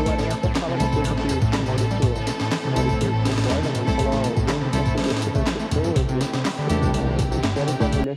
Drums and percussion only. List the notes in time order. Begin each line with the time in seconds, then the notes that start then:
0.06 kick, closed hi-hat, tambourine
0.19 snare, tambourine
0.30 closed hi-hat, tambourine
0.43 kick, tambourine
0.55 snare, clap, closed hi-hat, tambourine
0.80 closed hi-hat, tambourine
0.92 kick, tambourine
1.04 closed hi-hat, tambourine
1.18 snare
1.29 closed hi-hat, tambourine
1.42 kick, tambourine
1.53 snare, clap, closed hi-hat, tambourine
1.66 tambourine
1.78 closed hi-hat, tambourine
1.91 tambourine
2.02 kick, closed hi-hat, tambourine
2.15 tambourine
2.27 snare, closed hi-hat, tambourine
2.40 snare, tambourine
2.52 snare, clap, open hi-hat, tambourine
2.76 closed hi-hat, tambourine
2.89 kick, tambourine
3.01 closed hi-hat, tambourine
3.25 snare, open hi-hat, tambourine
3.32 snare, open hi-hat
3.38 snare, open hi-hat, tambourine
3.44 snare, open hi-hat
3.50 snare, clap, closed hi-hat, tambourine
3.63 snare, tambourine
3.75 closed hi-hat, tambourine
3.87 kick, tambourine
3.99 kick, closed hi-hat, tambourine
4.12 snare, tambourine
4.24 closed hi-hat, tambourine
4.37 kick, tambourine
4.48 snare, clap, closed hi-hat, tambourine
4.73 closed hi-hat, tambourine
4.86 kick, tambourine
4.97 snare, open hi-hat, tambourine
5.04 snare, open hi-hat
5.10 snare, open hi-hat
5.17 snare, open hi-hat
5.22 closed hi-hat, tambourine
5.35 kick, tambourine
5.47 snare, clap, closed hi-hat, tambourine
5.59 tambourine
5.71 closed hi-hat, tambourine
5.84 tambourine
5.96 kick, closed hi-hat, tambourine
6.09 tambourine
6.21 snare, closed hi-hat, tambourine
6.33 snare, tambourine
6.45 snare, clap, open hi-hat, tambourine
6.69 closed hi-hat, tambourine
6.82 kick, tambourine
6.94 closed hi-hat, tambourine
7.19 kick, closed hi-hat, tambourine
7.32 tambourine
7.43 snare, clap, closed hi-hat, tambourine
7.56 snare, tambourine
7.68 closed hi-hat, tambourine
7.81 kick, tambourine
7.93 kick, closed hi-hat, tambourine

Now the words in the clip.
o Aranha até fala uma coisa que, que o Maurício o Maurício concorda, né? Ele fala, ó, o Duende tá sequestrando as pessoas, é, espero que a mulher